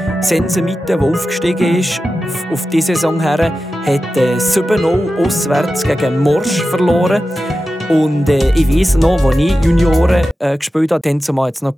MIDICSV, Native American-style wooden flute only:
0, 0, Header, 1, 2, 480
1, 0, Start_track
1, 0, Tempo, 606061
1, 901, Time_signature, 4, 2, 24, 8
1, 8166, End_track
2, 0, Start_track
2, 0, Title_t, "Native American-style wooden flute"
2, 0, Program_c, 0, 77
2, 0, Note_on_c, 0, 74, 88
2, 187, Note_off_c, 0, 74, 0
2, 187, Note_on_c, 0, 74, 77
2, 221, Note_on_c, 0, 73, 84
2, 229, Note_off_c, 0, 74, 0
2, 669, Note_on_c, 0, 71, 72
2, 680, Note_off_c, 0, 73, 0
2, 1384, Note_off_c, 0, 71, 0
2, 3290, Note_on_c, 0, 71, 106
2, 3768, Note_on_c, 0, 69, 93
2, 3780, Note_off_c, 0, 71, 0
2, 4001, Note_off_c, 0, 69, 0
2, 4005, Note_on_c, 0, 67, 91
2, 4100, Note_off_c, 0, 67, 0
2, 4100, Note_on_c, 0, 68, 91
2, 4493, Note_on_c, 0, 71, 79
2, 4505, Note_off_c, 0, 68, 0
2, 4519, Note_on_c, 0, 69, 86
2, 4527, Note_off_c, 0, 71, 0
2, 4726, Note_off_c, 0, 69, 0
2, 4731, Note_on_c, 0, 69, 89
2, 4968, Note_on_c, 0, 73, 85
2, 4979, Note_off_c, 0, 69, 0
2, 5005, Note_on_c, 0, 71, 92
2, 5013, Note_off_c, 0, 73, 0
2, 5934, Note_off_c, 0, 71, 0
2, 7138, Note_on_c, 0, 74, 106
2, 7171, Note_on_c, 0, 73, 115
2, 7179, Note_off_c, 0, 74, 0
2, 7588, Note_off_c, 0, 73, 0
2, 7617, Note_on_c, 0, 73, 98
2, 7651, Note_on_c, 0, 71, 106
2, 7659, Note_off_c, 0, 73, 0
2, 8166, Note_off_c, 0, 71, 0
2, 8166, End_track
0, 0, End_of_file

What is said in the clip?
Sensemite, der aufgestiegen ist, auf diese Saison her, hat äh, 7-0 auswärts gegen Morsch verloren. Und äh, ich weiß noch, als ich Junioren äh, gespielt habe, dann zumal jetzt noch